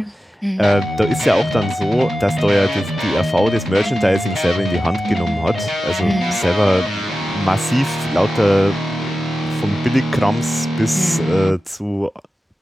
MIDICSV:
0, 0, Header, 1, 4, 480
1, 0, Start_track
1, 0, Key_signature, -6, "minor"
1, 0, Tempo, 389358
1, 795, Time_signature, 4, 2, 24, 8
1, 5118, Tempo, 404858
1, 7038, Tempo, 439239
1, 8478, Tempo, 458015
1, 13712, End_track
2, 0, Start_track
2, 0, Title_t, "Lead electric guitar"
2, 0, Program_c, 0, 29
2, 789, Note_on_c, 0, 78, 111
2, 1461, Note_off_c, 0, 78, 0
2, 1525, Note_on_c, 0, 75, 103
2, 2002, Note_off_c, 0, 75, 0
2, 2007, Note_on_c, 0, 78, 110
2, 2446, Note_off_c, 0, 78, 0
2, 2466, Note_on_c, 0, 77, 106
2, 2926, Note_off_c, 0, 77, 0
2, 2931, Note_on_c, 0, 75, 93
2, 3387, Note_off_c, 0, 75, 0
2, 3427, Note_on_c, 0, 74, 93
2, 3905, Note_on_c, 0, 75, 98
2, 3924, Note_off_c, 0, 74, 0
2, 4356, Note_off_c, 0, 75, 0
2, 4641, Note_on_c, 0, 77, 112
2, 5307, Note_off_c, 0, 77, 0
2, 5363, Note_on_c, 0, 75, 97
2, 5832, Note_off_c, 0, 75, 0
2, 5836, Note_on_c, 0, 78, 95
2, 6309, Note_off_c, 0, 78, 0
2, 6314, Note_on_c, 0, 77, 96
2, 6776, Note_off_c, 0, 77, 0
2, 6781, Note_on_c, 0, 75, 90
2, 7279, Note_off_c, 0, 75, 0
2, 7290, Note_on_c, 0, 77, 100
2, 7720, Note_off_c, 0, 77, 0
2, 7760, Note_on_c, 0, 75, 85
2, 8203, Note_off_c, 0, 75, 0
2, 13712, End_track
3, 0, Start_track
3, 0, Title_t, "Distorted electric guitar"
3, 0, Program_c, 1, 30
3, 785, Note_on_c, 1, 39, 103
3, 886, Note_off_c, 1, 39, 0
3, 901, Note_on_c, 1, 39, 75
3, 995, Note_off_c, 1, 39, 0
3, 1010, Note_on_c, 1, 39, 75
3, 1214, Note_off_c, 1, 39, 0
3, 1261, Note_on_c, 1, 39, 75
3, 1354, Note_off_c, 1, 39, 0
3, 1369, Note_on_c, 1, 39, 70
3, 1482, Note_on_c, 1, 46, 94
3, 1501, Note_off_c, 1, 39, 0
3, 1610, Note_off_c, 1, 46, 0
3, 1617, Note_on_c, 1, 49, 104
3, 1735, Note_on_c, 1, 39, 77
3, 1737, Note_off_c, 1, 49, 0
3, 1841, Note_off_c, 1, 39, 0
3, 1856, Note_on_c, 1, 39, 72
3, 1975, Note_off_c, 1, 39, 0
3, 1990, Note_on_c, 1, 39, 73
3, 2085, Note_off_c, 1, 39, 0
3, 2236, Note_on_c, 1, 39, 72
3, 2345, Note_off_c, 1, 39, 0
3, 2359, Note_on_c, 1, 39, 70
3, 2458, Note_off_c, 1, 39, 0
3, 2473, Note_on_c, 1, 39, 72
3, 2566, Note_off_c, 1, 39, 0
3, 2581, Note_on_c, 1, 39, 72
3, 2778, Note_off_c, 1, 39, 0
3, 2817, Note_on_c, 1, 39, 81
3, 2923, Note_off_c, 1, 39, 0
3, 2937, Note_on_c, 1, 39, 80
3, 3061, Note_on_c, 1, 46, 100
3, 3064, Note_off_c, 1, 39, 0
3, 3299, Note_off_c, 1, 46, 0
3, 3308, Note_on_c, 1, 49, 107
3, 3423, Note_off_c, 1, 49, 0
3, 3429, Note_on_c, 1, 39, 71
3, 3530, Note_off_c, 1, 39, 0
3, 3544, Note_on_c, 1, 39, 75
3, 3657, Note_off_c, 1, 39, 0
3, 3671, Note_on_c, 1, 39, 112
3, 3905, Note_off_c, 1, 39, 0
3, 3927, Note_on_c, 1, 39, 81
3, 4112, Note_off_c, 1, 39, 0
3, 4156, Note_on_c, 1, 39, 80
3, 4254, Note_off_c, 1, 39, 0
3, 4269, Note_on_c, 1, 39, 75
3, 4371, Note_off_c, 1, 39, 0
3, 4386, Note_on_c, 1, 39, 74
3, 4490, Note_off_c, 1, 39, 0
3, 4505, Note_on_c, 1, 39, 73
3, 4623, Note_on_c, 1, 44, 113
3, 4630, Note_off_c, 1, 39, 0
3, 4735, Note_off_c, 1, 44, 0
3, 4750, Note_on_c, 1, 44, 72
3, 4864, Note_off_c, 1, 44, 0
3, 4879, Note_on_c, 1, 44, 83
3, 5071, Note_off_c, 1, 44, 0
3, 5121, Note_on_c, 1, 44, 79
3, 5228, Note_off_c, 1, 44, 0
3, 5242, Note_on_c, 1, 44, 71
3, 5355, Note_off_c, 1, 44, 0
3, 5360, Note_on_c, 1, 51, 97
3, 5466, Note_off_c, 1, 51, 0
3, 5469, Note_on_c, 1, 54, 105
3, 5579, Note_off_c, 1, 54, 0
3, 5594, Note_on_c, 1, 44, 79
3, 5698, Note_off_c, 1, 44, 0
3, 5713, Note_on_c, 1, 44, 79
3, 5801, Note_off_c, 1, 44, 0
3, 5815, Note_on_c, 1, 44, 77
3, 5931, Note_off_c, 1, 44, 0
3, 6064, Note_on_c, 1, 44, 73
3, 6169, Note_off_c, 1, 44, 0
3, 6183, Note_on_c, 1, 44, 73
3, 6302, Note_off_c, 1, 44, 0
3, 6318, Note_on_c, 1, 44, 69
3, 6425, Note_off_c, 1, 44, 0
3, 6439, Note_on_c, 1, 44, 72
3, 6626, Note_off_c, 1, 44, 0
3, 6686, Note_on_c, 1, 44, 79
3, 6796, Note_off_c, 1, 44, 0
3, 6811, Note_on_c, 1, 44, 79
3, 6922, Note_off_c, 1, 44, 0
3, 6927, Note_on_c, 1, 51, 99
3, 7152, Note_off_c, 1, 51, 0
3, 7171, Note_on_c, 1, 54, 103
3, 7271, Note_off_c, 1, 54, 0
3, 7284, Note_on_c, 1, 44, 72
3, 7389, Note_off_c, 1, 44, 0
3, 7402, Note_on_c, 1, 44, 76
3, 7510, Note_off_c, 1, 44, 0
3, 7515, Note_on_c, 1, 47, 105
3, 7620, Note_off_c, 1, 47, 0
3, 7631, Note_on_c, 1, 46, 107
3, 7739, Note_off_c, 1, 46, 0
3, 7759, Note_on_c, 1, 49, 103
3, 7984, Note_off_c, 1, 49, 0
3, 8001, Note_on_c, 1, 47, 103
3, 8230, Note_off_c, 1, 47, 0
3, 8236, Note_on_c, 1, 44, 97
3, 8469, Note_on_c, 1, 39, 98
3, 8473, Note_off_c, 1, 44, 0
3, 8497, Note_on_c, 1, 46, 97
3, 8518, Note_on_c, 1, 51, 105
3, 13047, Note_off_c, 1, 39, 0
3, 13074, Note_off_c, 1, 46, 0
3, 13094, Note_off_c, 1, 51, 0
3, 13712, End_track
4, 0, Start_track
4, 0, Title_t, "Muted distorted electric guitar strokes"
4, 2100, Note_on_c, 9, 29, 60
4, 2223, Note_off_c, 9, 29, 0
4, 5945, Note_on_c, 9, 29, 59
4, 6064, Note_off_c, 9, 29, 0
4, 13712, End_track
0, 0, End_of_file